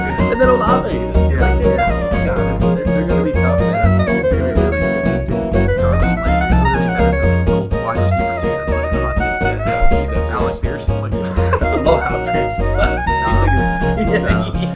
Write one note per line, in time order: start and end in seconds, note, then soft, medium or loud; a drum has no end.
0.00 0.17 D#2 medium
0.00 0.12 D#3 medium
0.00 0.12 F#3 medium
0.00 0.12 C#4 medium
0.00 0.12 D#4 medium
0.00 0.13 A#4 medium
0.00 0.11 F#5 medium
0.10 0.22 A#5 medium
0.18 0.31 F2 medium
0.18 0.28 D#3 medium
0.18 0.29 F#3 loud
0.18 0.29 C#4 medium
0.18 0.29 D#4 loud
0.18 0.29 A#4 medium
0.18 0.33 C6 medium
0.33 0.88 A#5 medium
0.33 muted upright bass stroke soft
0.42 0.65 D#2 medium
0.42 0.60 D#3 medium
0.42 0.61 F#3 medium
0.42 0.61 C#4 medium
0.42 0.61 D#4 medium
0.42 0.61 A#4 medium
0.66 0.90 C#2 medium
0.66 0.77 D#3 medium
0.66 0.77 F#3 medium
0.66 0.78 C#4 medium
0.66 0.78 D#4 loud
0.66 0.78 A#4 loud
0.90 1.14 A#1 medium
0.90 1.08 D#3 medium
0.90 1.09 F#3 medium
0.90 1.09 C#4 medium
0.90 1.09 D#4 medium
0.90 1.09 A#4 medium
1.14 1.37 D#2 loud
1.14 1.25 D#3 medium
1.14 1.25 F#3 medium
1.14 1.25 C#4 loud
1.14 1.25 D#4 medium
1.14 1.25 A#4 loud
1.38 1.61 C2 medium
1.38 1.57 D#3 medium
1.38 1.57 F#3 medium
1.38 1.58 C#4 medium
1.38 1.58 D#4 medium
1.38 1.58 A#4 medium
1.42 1.54 F#5 medium
1.55 1.66 A#4 soft
1.62 1.86 C#2 loud
1.62 1.74 D#3 medium
1.62 1.74 F#3 medium
1.62 1.74 C#4 medium
1.62 1.74 D#4 medium
1.62 1.75 A#4 loud
1.62 1.78 C#5 medium
1.78 1.92 F5 loud
1.86 2.00 A#1 medium
1.86 2.06 F3 medium
1.86 2.06 G#3 medium
1.86 2.06 C#4 medium
1.86 2.06 F4 medium
1.86 2.06 A#4 medium
1.86 2.04 D#5 loud
2.02 2.15 D5 loud
2.02 muted upright bass stroke soft
2.11 2.35 F#1 loud
2.11 2.22 F3 loud
2.11 2.23 G#3 medium
2.11 2.23 C#4 medium
2.11 2.23 F4 loud
2.11 2.23 A#4 loud
2.11 2.26 C#5 medium
2.27 2.39 C5 medium
2.35 2.59 G#1 medium
2.35 2.54 F3 medium
2.35 2.54 G#3 medium
2.35 2.54 C#4 medium
2.35 2.55 F4 medium
2.35 2.54 A#4 medium
2.35 2.51 C#5 medium
2.53 2.64 F4 medium
2.60 2.73 A#1 loud
2.60 2.71 F3 loud
2.60 2.71 G#3 medium
2.60 2.72 C#4 medium
2.60 2.72 F4 loud
2.60 2.75 G#4 medium
2.60 2.72 A#4 medium
2.74 2.88 C5 medium
2.74 muted upright bass stroke soft
2.85 3.08 C#2 medium
2.85 3.04 F3 medium
2.85 3.04 G#3 medium
2.85 3.04 C#4 medium
2.85 3.04 F4 medium
2.85 3.04 A#4 medium
2.85 3.00 C#5 loud
3.01 3.13 F4 medium
3.09 3.33 D#2 medium
3.09 3.20 F3 medium
3.09 3.20 G#3 loud
3.09 3.20 C#4 medium
3.09 3.20 F4 loud
3.09 3.24 G#4 medium
3.09 3.20 A#4 loud
3.25 3.37 C5 medium
3.33 3.57 F2 medium
3.33 3.52 F3 medium
3.33 3.52 G#3 medium
3.33 3.52 C#4 medium
3.33 3.53 F4 medium
3.33 3.53 A#4 medium
3.33 3.50 C#5 medium
3.49 3.62 D5 medium
3.58 3.82 G#2 medium
3.58 3.69 F3 medium
3.58 3.68 G#3 medium
3.58 3.69 C#4 medium
3.58 3.69 F4 medium
3.58 3.69 A#4 medium
3.58 3.75 D#5 medium
3.74 3.87 F5 loud
3.83 4.06 F#2 medium
3.83 4.01 C#3 medium
3.83 4.01 E3 medium
3.83 4.01 F#3 medium
3.83 4.01 A#3 medium
3.83 4.01 C#4 medium
3.83 4.01 E4 medium
3.83 4.01 F#4 medium
3.83 4.02 A#4 medium
3.83 3.98 E5 loud
3.99 4.09 D#5 medium
4.06 4.30 D#2 medium
4.06 4.17 C#3 medium
4.06 4.17 E3 medium
4.06 4.17 F#3 medium
4.06 4.17 A#3 loud
4.06 4.18 C#4 loud
4.06 4.18 E4 medium
4.06 4.18 F#4 loud
4.06 4.18 A#4 medium
4.06 4.21 C#5 medium
4.23 4.35 C5 medium
4.31 4.54 E2 loud
4.31 4.49 C#3 medium
4.31 4.50 E3 medium
4.31 4.50 F#3 medium
4.31 4.50 A#3 medium
4.31 4.50 C#4 medium
4.31 4.50 E4 medium
4.31 4.50 F#4 medium
4.31 4.42 A#4 medium
4.31 4.50 A#4 medium
4.41 4.52 C5 medium
4.51 4.59 A#4 medium
4.55 4.79 D#2 medium
4.55 4.66 C#3 medium
4.55 4.66 E3 medium
4.55 4.66 F#3 medium
4.55 4.66 A#3 medium
4.55 4.66 C#4 loud
4.55 4.66 E4 loud
4.55 4.66 F#4 loud
4.55 4.70 G#4 medium
4.55 4.66 A#4 medium
4.72 5.26 C#5 medium
4.80 5.03 C#2 medium
4.80 4.98 C#3 medium
4.80 4.98 E3 medium
4.80 4.98 F#3 medium
4.80 4.99 A#3 medium
4.80 4.98 C#4 medium
4.80 4.98 E4 medium
4.80 4.98 F#4 medium
4.80 4.98 A#4 medium
5.03 5.27 C2 medium
5.03 5.15 C#3 loud
5.03 5.15 E3 medium
5.03 5.14 F#3 medium
5.03 5.15 A#3 loud
5.03 5.15 C#4 loud
5.03 5.14 E4 loud
5.03 5.15 F#4 loud
5.03 5.15 A#4 loud
5.28 5.41 A#1 medium
5.28 5.47 C#3 medium
5.28 5.47 E3 medium
5.28 5.46 F#3 medium
5.28 5.48 A#3 medium
5.28 5.48 C#4 medium
5.28 5.47 E4 medium
5.28 5.48 F#4 medium
5.28 5.47 A#4 medium
5.42 muted upright bass stroke soft
5.52 5.76 F#1 medium
5.52 5.63 C#3 loud
5.52 5.63 E3 loud
5.52 5.63 F#3 medium
5.52 5.63 A#3 medium
5.52 5.63 C#4 medium
5.52 5.63 E4 medium
5.52 5.63 F#4 loud
5.52 5.63 A#4 loud
5.52 5.67 C#5 medium
5.68 5.79 B4 medium
5.76 5.99 F1 medium
5.76 5.95 F3 medium
5.76 5.95 C4 medium
5.76 5.95 D#4 medium
5.76 5.95 A4 medium
5.76 5.95 C5 medium
5.93 6.04 D#5 medium
6.00 6.24 A1 loud
6.00 6.12 F3 loud
6.00 6.12 C4 loud
6.00 6.12 D#4 loud
6.00 6.12 A4 loud
6.00 6.16 F#5 medium
6.17 6.30 E5 medium
6.25 6.49 C#2 medium
6.25 6.43 F3 medium
6.25 6.43 C4 medium
6.25 6.43 D#4 medium
6.25 6.44 A4 medium
6.25 6.40 F5 medium
6.41 6.54 F#5 medium
6.49 6.72 C2 loud
6.49 6.60 F3 loud
6.49 6.61 C4 medium
6.49 6.61 D#4 medium
6.49 6.61 A4 loud
6.49 6.64 A5 medium
6.65 6.76 A#5 loud
6.73 6.97 A#1 medium
6.73 6.92 F3 medium
6.73 6.92 G#3 medium
6.73 6.93 C#4 medium
6.73 6.93 F4 medium
6.73 6.93 A#4 medium
6.73 6.90 G#5 medium
6.89 7.00 F#5 loud
6.98 7.22 C#2 medium
6.98 7.08 F3 loud
6.98 7.09 G#3 loud
6.98 7.08 C#4 loud
6.98 7.09 F4 loud
6.98 7.09 A#4 loud
6.98 7.12 F5 medium
7.13 7.45 C#5 medium
7.22 7.46 F2 medium
7.22 7.40 F3 medium
7.22 7.40 G#3 medium
7.22 7.40 C#4 medium
7.22 7.40 F4 medium
7.22 7.41 A#4 medium
7.46 7.70 G#2 loud
7.46 7.57 F3 medium
7.46 7.57 G#3 medium
7.46 7.57 C#4 loud
7.46 7.57 F4 loud
7.46 7.57 A#4 loud
7.71 7.94 A#2 medium
7.71 7.89 F3 medium
7.71 7.89 G#3 medium
7.71 7.89 C#4 medium
7.71 7.89 F4 medium
7.71 7.89 A#4 medium
7.71 7.89 D#5 medium
7.88 7.97 C#5 medium
7.95 8.18 F#2 medium
7.95 8.05 F3 medium
7.95 8.05 G#3 medium
7.95 8.05 C#4 medium
7.95 8.06 F4 loud
7.95 8.06 A#4 loud
7.95 8.10 D#5 medium
8.11 8.39 F5 medium
8.18 8.42 F2 medium
8.18 8.37 F3 medium
8.18 8.37 G#3 medium
8.18 8.37 C#4 medium
8.18 8.38 F4 medium
8.18 8.38 A#4 medium
8.37 8.74 D#5 medium
8.42 8.67 C#2 medium
8.42 8.53 F3 medium
8.42 8.54 G#3 medium
8.42 8.54 C#4 medium
8.42 8.54 F4 medium
8.42 8.54 A#4 loud
8.67 8.91 D#2 medium
8.67 8.86 D#3 medium
8.67 8.86 F#3 medium
8.67 8.86 C#4 medium
8.67 8.86 D#4 medium
8.67 8.86 A#4 medium
8.72 8.85 C#5 medium
8.84 9.18 D#5 medium
8.91 9.16 C2 medium
8.91 9.03 D#3 medium
8.91 9.03 F#3 medium
8.91 9.03 C#4 medium
8.91 9.03 D#4 medium
8.91 9.03 A#4 medium
9.16 9.29 A#1 medium
9.16 9.35 D#3 medium
9.16 9.35 F#3 medium
9.16 9.35 C#4 medium
9.16 9.35 D#4 medium
9.16 9.35 A#4 medium
9.20 9.42 F#5 loud
9.30 muted upright bass stroke soft
9.40 9.65 G#1 medium
9.40 9.51 D#3 medium
9.40 9.51 F#3 medium
9.40 9.51 C#4 medium
9.40 9.52 D#4 medium
9.40 9.52 A#4 medium
9.45 9.50 F#5 medium
9.60 10.03 F5 medium
9.65 9.89 A#1 medium
9.65 9.84 F3 medium
9.65 9.84 G#3 medium
9.65 9.84 C#4 medium
9.65 9.84 F4 medium
9.65 9.84 A#4 medium
9.91 10.14 C#2 medium
9.91 10.01 F3 medium
9.91 10.01 G#3 medium
9.91 10.01 C#4 medium
9.91 10.01 F4 medium
9.91 10.01 A#4 medium
10.08 10.29 D#5 medium
10.14 10.38 D#2 medium
10.14 10.32 F3 medium
10.14 10.32 G#3 medium
10.14 10.33 C#4 medium
10.14 10.33 F4 medium
10.14 10.33 A#4 medium
10.39 10.52 F2 medium
10.39 10.49 F3 medium
10.39 10.50 G#3 medium
10.39 10.50 C#4 medium
10.39 10.50 F4 medium
10.39 10.50 A#4 loud
10.52 muted upright bass stroke soft
10.63 10.87 A#2 medium
10.63 10.82 F3 medium
10.63 10.82 G#3 medium
10.63 10.82 C#4 medium
10.63 10.82 F4 medium
10.63 10.82 A#4 medium
10.87 11.11 G#2 medium
10.87 10.98 F3 medium
10.87 10.98 G#3 medium
10.87 10.98 C#4 medium
10.87 10.99 F4 medium
10.87 10.99 A#4 medium
11.11 11.35 F#2 medium
11.11 11.30 F3 medium
11.11 11.30 G#3 medium
11.11 11.30 C#4 medium
11.11 11.30 F4 medium
11.11 11.30 A#4 medium
11.36 11.60 F2 medium
11.36 11.46 F3 medium
11.36 11.47 G#3 medium
11.36 11.47 C#4 medium
11.36 11.47 F4 medium
11.36 11.47 A#4 loud
11.61 11.85 D#2 medium
11.61 11.79 D#3 medium
11.61 11.79 F#3 medium
11.61 11.79 C#4 medium
11.61 11.79 D#4 medium
11.61 11.80 A#4 medium
11.61 11.79 F5 medium
11.77 11.87 D#5 medium
11.84 12.09 C#2 medium
11.84 11.95 D#3 medium
11.84 11.95 F#3 medium
11.84 11.95 C#4 medium
11.84 11.95 D#4 medium
11.84 11.95 A#4 medium
11.84 11.99 F5 medium
12.01 12.23 F#5 medium
12.09 12.33 A#1 medium
12.09 12.27 D#3 medium
12.09 12.27 F#3 medium
12.09 12.28 C#4 medium
12.09 12.28 D#4 medium
12.09 12.28 A#4 medium
12.27 12.58 F5 medium
12.33 12.57 G#1 medium
12.33 12.44 D#3 medium
12.33 12.44 F#3 medium
12.33 12.44 C#4 medium
12.33 12.45 D#4 medium
12.33 12.45 A#4 medium
12.58 12.81 F#1 medium
12.58 12.76 D#3 medium
12.58 12.77 F#3 medium
12.58 12.77 C#4 medium
12.58 12.77 D#4 medium
12.58 12.77 A#4 medium
12.58 12.76 D#5 medium
12.75 12.99 F#5 medium
12.82 13.06 A#1 medium
12.82 12.93 D#3 medium
12.82 12.93 F#3 medium
12.82 12.93 C#4 medium
12.82 12.94 D#4 medium
12.82 12.94 A#4 medium
12.98 13.06 G#5 medium
13.06 13.30 C#2 medium
13.06 13.25 D#3 medium
13.06 13.26 F#3 medium
13.06 13.26 C#4 medium
13.06 13.26 D#4 medium
13.06 13.26 A#4 medium
13.06 13.42 A#5 loud
13.31 13.55 F#1 medium
13.31 13.42 D#3 medium
13.31 13.43 F#3 medium
13.31 13.43 C#4 medium
13.31 13.42 D#4 medium
13.31 13.43 A#4 medium
13.47 13.92 G#5 loud
13.56 13.68 A#1 medium
13.56 13.74 F3 medium
13.56 13.74 G#3 medium
13.56 13.74 C#4 medium
13.56 13.75 F4 medium
13.56 13.75 A#4 medium
13.69 muted upright bass stroke soft
13.80 14.03 C2 medium
13.80 13.91 F3 medium
13.80 13.91 G#3 medium
13.80 13.91 C#4 medium
13.80 13.91 F4 medium
13.80 13.91 A#4 medium
13.97 14.18 F5 medium
14.04 14.28 C#2 medium
14.04 14.23 F3 medium
14.04 14.24 G#3 medium
14.04 14.24 C#4 medium
14.04 14.24 F4 medium
14.04 14.24 A#4 medium
14.28 14.52 G#2 medium
14.28 14.39 F3 medium
14.28 14.40 G#3 medium
14.28 14.40 C#4 medium
14.28 14.40 F4 medium
14.28 14.40 A#4 medium
14.53 14.74 C#3 medium
14.53 14.71 F3 medium
14.53 14.72 G#3 medium
14.53 14.72 C#4 medium
14.53 14.72 F4 medium
14.53 14.72 A#4 medium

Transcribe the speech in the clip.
Dude. And then Olave. Dude, Yeah, like, yeah. oh my god, they're, they're going to be tough, man. I, I think they're going to be really good. dude, Jarvis Landry is literally better than like the Colts wide receiver too. That's not even a hot take. Yeah, no, dude, that's Alec Pierce. Like, Yeah. I love Pierce. He's like a, yeah. no,